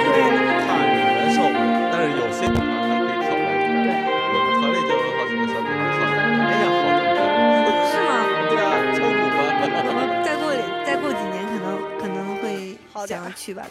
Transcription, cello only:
0.00 0.57 C3 medium
0.71 1.41 A#2 medium
3.21 3.93 D#3 medium
5.67 6.30 D3 medium
7.93 8.59 D#3 medium
8.72 9.37 C3 medium
9.51 10.17 A#2 medium
10.31 10.99 D#3 soft

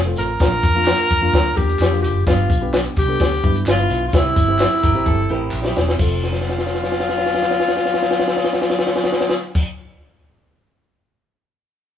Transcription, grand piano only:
0.05 0.29 A3 medium
0.05 0.29 C4 medium
0.05 0.29 F4 medium
0.40 0.64 A#3 medium
0.40 0.64 D4 medium
0.40 0.64 F4 medium
0.75 1.07 A#3 medium
0.75 1.07 D4 medium
0.75 1.07 F4 loud
1.21 1.45 A#3 medium
1.21 1.45 D4 medium
1.21 1.46 F4 loud
1.56 1.80 A#3 medium
1.56 1.80 D4 medium
1.56 1.80 G4 medium
1.91 2.15 A#3 medium
1.91 2.15 D4 medium
1.91 2.15 F4 medium
2.27 2.51 B3 medium
2.27 2.51 D4 medium
2.27 2.51 G4 medium
2.61 2.93 B3 medium
2.61 2.93 D4 medium
2.61 2.93 G4 medium
3.08 3.32 B3 medium
3.08 3.32 D4 medium
3.08 3.32 A4 medium
3.43 3.67 B3 medium
3.43 3.67 D4 medium
3.43 3.67 E4 medium
3.78 4.02 B3 medium
3.78 4.02 D4 medium
3.78 4.02 E4 medium
4.13 4.37 C4 medium
4.13 4.37 E4 medium
4.13 4.37 G4 medium
4.48 4.80 C4 medium
4.48 4.80 E4 medium
4.48 4.80 G4 medium
4.94 5.18 C4 medium
4.94 5.18 E4 medium
4.94 5.19 G4 medium
5.30 5.53 C4 medium
5.30 5.54 E4 medium
5.30 5.54 A#4 medium
5.65 5.89 C4 medium
5.65 5.89 E4 medium
5.65 5.89 G4 medium
5.97 9.59 C4 medium
5.97 9.60 F4 medium
6.01 9.61 A4 medium

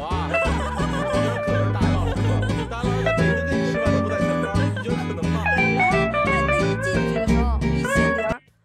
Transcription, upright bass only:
0.11 0.44 E2 medium
0.45 0.78 D2 medium
0.79 1.12 B1 medium
1.13 1.34 A1 medium
1.36 muted upright bass stroke soft
1.47 1.80 G#1 medium
1.81 2.14 F#1 medium
2.15 2.49 G#1 medium
2.49 2.83 B1 medium
2.83 3.17 A1 medium
3.17 3.51 E2 medium
3.51 3.72 A2 medium
3.73 muted upright bass stroke soft
3.85 4.19 F#2 medium
4.20 4.53 E2 medium
4.54 4.87 G#2 loud
4.88 5.22 F#2 medium
5.22 5.56 E2 medium
5.56 5.90 A1 medium
5.90 6.24 B1 medium
6.24 6.58 C#2 medium
6.59 6.92 A1 medium
6.93 7.26 A#1 medium
7.27 7.60 C2 medium
7.61 7.82 C#2 medium
7.83 muted upright bass stroke soft
7.95 8.29 D#2 medium

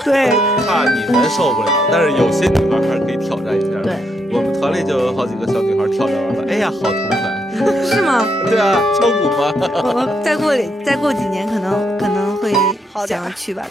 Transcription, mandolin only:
0.31 0.57 B4 medium
0.58 0.84 E5 medium
0.86 1.12 G5 medium
1.14 1.66 B5 medium
1.66 2.17 D5 medium
1.66 4.08 B5 medium
6.85 7.11 E5 medium
7.11 7.90 G5 medium
7.91 8.18 G5 medium
8.20 8.46 E5 medium
8.47 8.73 E5 medium
8.73 9.00 D5 medium
9.02 10.60 D5 medium
12.54 12.72 B5 medium

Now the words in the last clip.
对， 怕你们受不了。但是有些女孩还是可以挑战一下的。对，我们团里就有好几个小女孩挑战完了，哎呀，好痛快。是吗？对啊，敲鼓吗？我再过再过几年，可能可能会想要去吧。